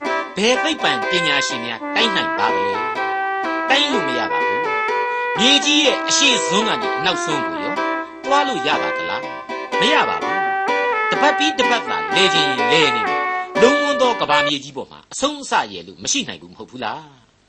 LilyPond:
<<
  \new Staff \with { instrumentName = "Cavaquinho" } { \time 2/4 \key c \major \tempo 4 = 125 <e' g' c'' d''>8 r8 <e' g' c'' d''>8 <e' g' c'' d''>8 | <e' g' c'' d''>8 r8 <e' g' c'' d''>8 r8 | <e' g' c'' e''>8 r8 <e' g' c'' e''>8 <e' g' c'' e''>8 | <e' g' c'' e''>8 r8 <e' g' c'' e''>8 <e' g' c'' e''>8 |
<g' a' b' d''>8 r8 <g' a' b' d''>8 <g' a' b' d''>8 | <g' a' b' d''>8 r8 <g' a' b' d''>8 r8 | <e' g' c'' e''>8 r8 <e' g' c'' e''>8 <e' g' c'' e''>8 | <e' g' c'' e''>8 r8 <e' g' c'' e''>8 r8 |
<e' g' c'' d''>8 r8 <e' g' c'' d''>8 r8 | <e' g' c'' d''>8 r8 <e' g' c'' d''>8 <e' g' c'' d''>8 | \key g \major <d' g' b' d''>8 r8 <d' g' b' d''>8 r8 | <d' g' b' d''>8 r8 <d' g' b' d''>8 r8 |
<d' g' b' d''>8 r8 <d' g' b' d''>8 <d' g' b' d''>8 | <d' a' d'' fis''>8 r8 <d' a' d'' fis''>8 r8 | <d' g' b' d''>8 r8 <d' g' b' d''>8 r8 | }
  \new Staff \with { instrumentName = "Trumpet" } { \time 2/4 \key c \major e'8 r8 g'8 g'8 | c''4 r8 d'8 | e'8. b'8. a'8 | g'4 e'8 d'8 |
e'8. b'8. a'8 | b'4 g'8 d'8 | e'8. b'8. a'8 | g'8 f'8 e'16. e'32 d'8 |
e'8 r8 g'8 g'8 | c''4 r4 | \key g \major b'8 a'8 g'4 | b'8 a'8 g'8. r16 |
b'8 a'8 g'4 | b'8 a'8 fis'8. r16 | d''4 r8 d''8 | }
>>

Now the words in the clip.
ဘယ်သိပ္ပံပညာရှင်များတိုင်းနိုင်ပါသလဲတိုင်းလို့မရပါဘူးမြေကြီးရဲ့အရှိစွန်းကနေအနောက်စွန်းကိုရောသွားလို့ရပါသလားမရပါဘူးတပတ်ပြီးတပတ်သာလဲခြင်းရင်လဲနေမယ်လုံးဝန်းသောကဘာမြေကြီးပေါ်မှာအဆုံးအစရယ်လို့မရှိနိုင်ဘူးမဟုတ်ဘူးလား